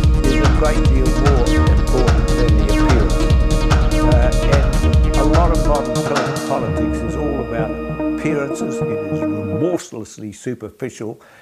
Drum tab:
HH |xxoxxxoxxxoxxxox|xxoxxxoxxxoxxxoo|xxoxxxoxxxoxxxox|xxoxxxoxxxoxxxoo|
CP |----x-------x---|----x------xx---|----x-------x---|----x------xx---|
BD |o---o---o---o---|o---o---o---o---|o---o---o---o---|o---o-----------|

HH |----------------|----------------|
CP |----------------|----------------|
BD |----------------|----------------|